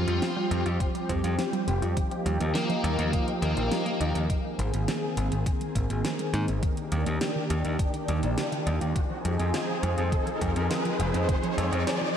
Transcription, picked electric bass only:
0.08 0.19 F2 medium
0.51 0.63 F2 medium
0.66 0.77 F2 medium
1.09 1.21 F2 medium
1.24 1.35 F2 medium
1.68 1.79 F1 medium
1.82 1.94 F2 medium
2.26 2.37 D#2 medium
2.40 2.52 D#2 medium
2.84 2.96 D#2 medium
2.99 3.10 D#2 medium
3.42 3.54 D#2 medium
3.57 3.68 A#1 medium
4.01 4.12 D#2 medium
4.15 4.27 D#2 medium
4.59 4.70 G#1 medium
4.73 4.85 G#1 medium
5.17 5.29 G#1 medium
5.32 5.43 G#1 medium
5.75 5.87 G#1 medium
5.90 6.01 G#1 medium
6.34 6.45 G#2 medium
6.48 6.60 G#1 medium
6.92 7.03 D#2 medium
7.07 7.18 D#2 medium
7.50 7.62 D#2 medium
7.65 7.76 D#2 medium
8.09 8.20 D#2 medium
8.23 8.35 A#1 medium
8.67 8.78 D#2 medium
8.81 8.93 D#2 medium
9.25 9.36 F2 medium
9.40 9.51 F2 medium
9.83 9.95 F2 medium
9.98 10.09 F2 medium
10.41 10.53 F2 medium
10.56 10.67 F2 medium
11.00 11.11 F1 medium
11.14 11.26 F2 medium
11.58 11.69 F2 medium
11.72 11.84 F2 medium

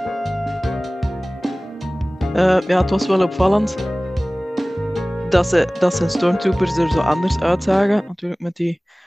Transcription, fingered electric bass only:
0.06 muted fingered electric bass stroke soft
0.25 0.56 G#1 medium
0.64 0.80 C2 loud
0.85 muted fingered electric bass stroke soft
1.03 1.34 C2 medium
1.82 2.13 D2 medium
2.22 2.52 D#2 loud
2.80 2.96 C#2 medium
3.20 muted fingered electric bass stroke soft
3.39 3.70 D#2 medium
3.78 4.40 C2 loud
4.77 4.92 G#1 medium
4.97 5.27 A#1 medium
5.35 5.66 A#1 loud
5.94 6.09 G#1 medium
6.34 muted fingered electric bass stroke soft
6.53 6.83 C2 medium
6.92 7.07 C2 loud
7.31 7.77 D#2 medium

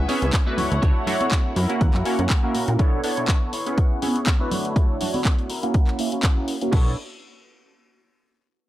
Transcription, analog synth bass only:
0.22 0.31 C#2 medium
0.58 0.69 D2 soft
0.71 0.80 D2 medium
0.82 0.93 D2 loud
1.56 1.67 F#2 medium
1.81 1.92 E2 medium
1.94 2.03 F#2 medium
2.19 2.28 F#2 medium
2.55 2.65 A#2 soft
2.68 2.77 A#2 medium
6.73 6.96 B1 loud

